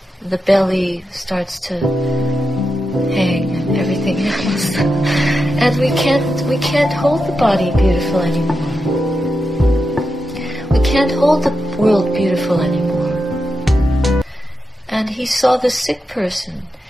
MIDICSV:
0, 0, Header, 1, 5, 480
1, 0, Start_track
1, 0, Key_signature, 0, "major"
1, 0, Tempo, 740741
1, 1181, Time_signature, 4, 2, 24, 8
1, 9213, End_track
2, 0, Start_track
2, 0, Title_t, "Grand piano"
2, 0, Program_c, 0, 0
2, 1175, Note_on_c, 0, 48, 96
2, 1179, Note_on_c, 0, 60, 87
2, 1183, Note_on_c, 0, 62, 83
2, 1188, Note_on_c, 0, 64, 83
2, 1192, Note_on_c, 0, 71, 100
2, 1310, Control_c, 0, 64, 127
2, 1826, Note_off_c, 0, 48, 0
2, 1828, Note_off_c, 0, 60, 0
2, 1830, Note_off_c, 0, 62, 0
2, 1832, Note_off_c, 0, 64, 0
2, 1834, Note_off_c, 0, 71, 0
2, 1895, Note_on_c, 0, 48, 80
2, 1899, Note_on_c, 0, 60, 73
2, 1904, Note_on_c, 0, 62, 75
2, 1908, Note_on_c, 0, 64, 72
2, 1912, Note_on_c, 0, 71, 83
2, 2330, Note_off_c, 0, 48, 0
2, 2332, Note_off_c, 0, 60, 0
2, 2334, Note_off_c, 0, 62, 0
2, 2336, Note_off_c, 0, 64, 0
2, 2338, Note_off_c, 0, 71, 0
2, 2375, Note_on_c, 0, 48, 70
2, 2379, Note_on_c, 0, 60, 64
2, 2383, Note_on_c, 0, 62, 63
2, 2388, Note_on_c, 0, 64, 64
2, 2392, Note_on_c, 0, 69, 78
2, 3026, Note_off_c, 0, 48, 0
2, 3028, Note_off_c, 0, 60, 0
2, 3030, Note_off_c, 0, 62, 0
2, 3032, Note_off_c, 0, 64, 0
2, 3034, Note_off_c, 0, 69, 0
2, 3094, Note_on_c, 0, 50, 97
2, 3099, Note_on_c, 0, 62, 92
2, 3104, Note_on_c, 0, 64, 86
2, 3108, Note_on_c, 0, 65, 87
2, 3109, Control_c, 0, 64, 0
2, 3112, Note_on_c, 0, 72, 102
2, 3239, Control_c, 0, 64, 127
2, 3746, Note_off_c, 0, 50, 0
2, 3748, Note_off_c, 0, 62, 0
2, 3750, Note_off_c, 0, 64, 0
2, 3752, Note_off_c, 0, 65, 0
2, 3755, Note_off_c, 0, 72, 0
2, 3815, Note_on_c, 0, 50, 78
2, 3819, Note_on_c, 0, 62, 73
2, 3824, Note_on_c, 0, 64, 77
2, 3829, Note_on_c, 0, 65, 74
2, 3833, Note_on_c, 0, 71, 70
2, 3869, Note_off_c, 0, 71, 0
2, 3875, Note_on_c, 0, 72, 89
2, 4250, Note_off_c, 0, 50, 0
2, 4252, Note_off_c, 0, 62, 0
2, 4254, Note_off_c, 0, 64, 0
2, 4257, Note_off_c, 0, 65, 0
2, 4280, Note_off_c, 0, 72, 0
2, 4303, Note_on_c, 0, 84, 55
2, 4306, Note_on_c, 0, 81, 48
2, 4415, Note_off_c, 0, 81, 0
2, 4416, Note_off_c, 0, 84, 0
2, 4425, Note_on_c, 0, 81, 69
2, 4428, Note_on_c, 0, 77, 55
2, 4537, Note_off_c, 0, 81, 0
2, 4539, Note_off_c, 0, 77, 0
2, 4544, Note_on_c, 0, 79, 63
2, 4548, Note_on_c, 0, 76, 54
2, 4657, Note_off_c, 0, 79, 0
2, 4659, Note_off_c, 0, 76, 0
2, 4664, Note_on_c, 0, 77, 68
2, 4668, Note_on_c, 0, 74, 56
2, 4890, Note_off_c, 0, 77, 0
2, 4893, Note_off_c, 0, 74, 0
2, 4906, Note_on_c, 0, 76, 59
2, 4910, Note_on_c, 0, 72, 52
2, 5015, Note_on_c, 0, 52, 96
2, 5019, Note_on_c, 0, 60, 87
2, 5024, Note_on_c, 0, 62, 91
2, 5028, Note_on_c, 0, 67, 88
2, 5030, Control_c, 0, 64, 0
2, 5033, Note_on_c, 0, 71, 110
2, 5123, Control_c, 0, 64, 127
2, 5131, Note_off_c, 0, 76, 0
2, 5133, Note_off_c, 0, 72, 0
2, 5666, Note_off_c, 0, 52, 0
2, 5668, Note_off_c, 0, 60, 0
2, 5670, Note_off_c, 0, 62, 0
2, 5672, Note_off_c, 0, 67, 0
2, 5675, Note_off_c, 0, 71, 0
2, 5736, Note_on_c, 0, 52, 80
2, 5740, Note_on_c, 0, 60, 78
2, 5745, Note_on_c, 0, 62, 76
2, 5749, Note_on_c, 0, 67, 75
2, 5753, Note_on_c, 0, 70, 72
2, 5789, Note_off_c, 0, 70, 0
2, 5795, Note_on_c, 0, 71, 88
2, 6170, Note_off_c, 0, 52, 0
2, 6172, Note_off_c, 0, 60, 0
2, 6175, Note_off_c, 0, 62, 0
2, 6177, Note_off_c, 0, 67, 0
2, 6200, Note_off_c, 0, 71, 0
2, 6217, Note_on_c, 0, 52, 71
2, 6221, Note_on_c, 0, 60, 63
2, 6225, Note_on_c, 0, 62, 65
2, 6230, Note_on_c, 0, 67, 65
2, 6234, Note_on_c, 0, 71, 77
2, 6867, Note_off_c, 0, 52, 0
2, 6869, Note_off_c, 0, 60, 0
2, 6871, Note_off_c, 0, 62, 0
2, 6873, Note_off_c, 0, 67, 0
2, 6875, Note_off_c, 0, 71, 0
2, 6937, Note_on_c, 0, 53, 98
2, 6941, Note_on_c, 0, 60, 90
2, 6946, Note_on_c, 0, 62, 85
2, 6950, Control_c, 0, 64, 0
2, 6950, Note_on_c, 0, 67, 84
2, 6954, Note_on_c, 0, 69, 109
2, 7048, Control_c, 0, 64, 127
2, 7587, Note_off_c, 0, 53, 0
2, 7589, Note_off_c, 0, 60, 0
2, 7591, Note_off_c, 0, 62, 0
2, 7593, Note_off_c, 0, 67, 0
2, 7595, Note_off_c, 0, 69, 0
2, 7657, Note_on_c, 0, 53, 78
2, 7661, Note_on_c, 0, 60, 74
2, 7665, Note_on_c, 0, 62, 75
2, 7669, Note_on_c, 0, 67, 76
2, 7674, Note_on_c, 0, 72, 89
2, 8091, Note_off_c, 0, 53, 0
2, 8093, Note_off_c, 0, 60, 0
2, 8095, Note_off_c, 0, 62, 0
2, 8097, Note_off_c, 0, 67, 0
2, 8099, Note_off_c, 0, 72, 0
2, 8137, Note_on_c, 0, 53, 78
2, 8142, Note_on_c, 0, 60, 70
2, 8146, Note_on_c, 0, 62, 71
2, 8150, Note_on_c, 0, 67, 67
2, 8154, Note_on_c, 0, 72, 85
2, 8787, Note_off_c, 0, 53, 0
2, 8789, Note_off_c, 0, 60, 0
2, 8791, Note_off_c, 0, 62, 0
2, 8793, Note_off_c, 0, 67, 0
2, 8795, Note_off_c, 0, 72, 0
2, 8855, Note_on_c, 0, 67, 87
2, 8861, Note_on_c, 0, 52, 50
2, 8865, Note_on_c, 0, 59, 64
2, 8869, Control_c, 0, 64, 0
2, 8869, Note_on_c, 0, 62, 57
2, 8910, Note_off_c, 0, 67, 0
2, 8924, Note_off_c, 0, 59, 0
2, 8985, Control_c, 0, 64, 127
2, 9095, Note_on_c, 0, 71, 101
2, 9101, Note_off_c, 0, 62, 0
2, 9110, Note_on_c, 0, 62, 78
2, 9213, Note_off_c, 0, 52, 0
2, 9213, Note_off_c, 0, 62, 0
2, 9213, Note_off_c, 0, 71, 0
2, 9213, End_track
3, 0, Start_track
3, 0, Title_t, "Nylon-string guitar"
3, 0, Program_c, 1, 24
3, 1181, Note_on_c, 1, 48, 74
3, 1421, Note_on_c, 1, 57, 51
3, 1540, Note_off_c, 1, 57, 0
3, 1540, Note_on_c, 1, 59, 46
3, 1661, Note_on_c, 1, 55, 55
3, 1900, Note_on_c, 1, 64, 55
3, 2139, Note_off_c, 1, 59, 0
3, 2141, Note_on_c, 1, 57, 57
3, 2261, Note_off_c, 1, 57, 0
3, 2261, Note_on_c, 1, 59, 49
3, 2373, Note_off_c, 1, 55, 0
3, 2381, Note_on_c, 1, 55, 53
3, 2613, Note_off_c, 1, 59, 0
3, 2621, Note_on_c, 1, 59, 58
3, 2853, Note_off_c, 1, 55, 0
3, 2860, Note_on_c, 1, 55, 58
3, 3098, Note_off_c, 1, 48, 0
3, 3101, Note_on_c, 1, 50, 80
3, 3149, Note_off_c, 1, 55, 0
3, 3149, Note_off_c, 1, 59, 0
3, 3341, Note_on_c, 1, 60, 52
3, 3580, Note_on_c, 1, 53, 55
3, 3600, Note_off_c, 1, 64, 0
3, 3819, Note_on_c, 1, 64, 60
3, 4058, Note_off_c, 1, 60, 0
3, 4060, Note_on_c, 1, 60, 56
3, 4291, Note_off_c, 1, 53, 0
3, 4299, Note_on_c, 1, 53, 60
3, 4537, Note_off_c, 1, 60, 0
3, 4540, Note_on_c, 1, 60, 56
3, 4771, Note_off_c, 1, 53, 0
3, 4779, Note_on_c, 1, 53, 60
3, 5018, Note_off_c, 1, 53, 0
3, 5021, Note_off_c, 1, 50, 0
3, 5021, Note_on_c, 1, 52, 78
3, 5257, Note_off_c, 1, 64, 0
3, 5260, Note_off_c, 1, 60, 0
3, 5260, Note_on_c, 1, 60, 56
3, 5500, Note_on_c, 1, 59, 56
3, 5741, Note_on_c, 1, 67, 64
3, 5977, Note_off_c, 1, 60, 0
3, 5980, Note_on_c, 1, 60, 58
3, 6213, Note_off_c, 1, 59, 0
3, 6221, Note_on_c, 1, 59, 57
3, 6458, Note_off_c, 1, 60, 0
3, 6461, Note_on_c, 1, 60, 61
3, 6693, Note_off_c, 1, 59, 0
3, 6701, Note_on_c, 1, 59, 59
3, 6939, Note_off_c, 1, 52, 0
3, 6941, Note_on_c, 1, 53, 83
3, 6989, Note_off_c, 1, 59, 0
3, 6989, Note_off_c, 1, 67, 0
3, 7179, Note_off_c, 1, 60, 0
3, 7181, Note_on_c, 1, 62, 57
3, 7420, Note_on_c, 1, 60, 58
3, 7660, Note_on_c, 1, 69, 63
3, 7899, Note_off_c, 1, 62, 0
3, 7901, Note_off_c, 1, 60, 0
3, 7901, Note_on_c, 1, 60, 60
3, 8020, Note_off_c, 1, 60, 0
3, 8020, Note_on_c, 1, 62, 54
3, 8141, Note_on_c, 1, 60, 59
3, 8373, Note_off_c, 1, 62, 0
3, 8381, Note_on_c, 1, 62, 59
3, 8620, Note_off_c, 1, 60, 0
3, 8623, Note_on_c, 1, 60, 58
3, 8861, Note_off_c, 1, 53, 0
3, 8861, Note_on_c, 1, 48, 82
3, 8908, Note_off_c, 1, 69, 0
3, 8909, Note_off_c, 1, 62, 0
3, 9100, Note_on_c, 1, 55, 55
3, 9213, Note_off_c, 1, 48, 0
3, 9213, Note_off_c, 1, 55, 0
3, 9213, Note_off_c, 1, 60, 0
3, 9213, End_track
4, 0, Start_track
4, 0, Title_t, "808-style bass"
4, 0, Program_c, 2, 38
4, 8862, Note_on_c, 2, 36, 114
4, 9213, Note_off_c, 2, 36, 0
4, 9213, End_track
5, 0, Start_track
5, 0, Title_t, "Drums"
5, 5021, Note_on_c, 9, 36, 112
5, 5086, Note_off_c, 9, 36, 0
5, 5505, Note_on_c, 9, 37, 104
5, 5570, Note_off_c, 9, 37, 0
5, 6221, Note_on_c, 9, 36, 85
5, 6286, Note_off_c, 9, 36, 0
5, 6463, Note_on_c, 9, 37, 112
5, 6528, Note_off_c, 9, 37, 0
5, 6940, Note_on_c, 9, 36, 112
5, 7005, Note_off_c, 9, 36, 0
5, 7424, Note_on_c, 9, 37, 100
5, 7489, Note_off_c, 9, 37, 0
5, 8861, Note_on_c, 9, 36, 114
5, 8861, Note_on_c, 9, 42, 61
5, 8926, Note_off_c, 9, 36, 0
5, 8926, Note_off_c, 9, 42, 0
5, 9101, Note_on_c, 9, 42, 62
5, 9166, Note_off_c, 9, 42, 0
5, 9213, End_track
0, 0, End_of_file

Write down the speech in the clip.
the belly starts to hang and everything else. and we can't we can't hold the body beautiful anymore. We can't hold the world beautiful anymore. And he saw the sick person.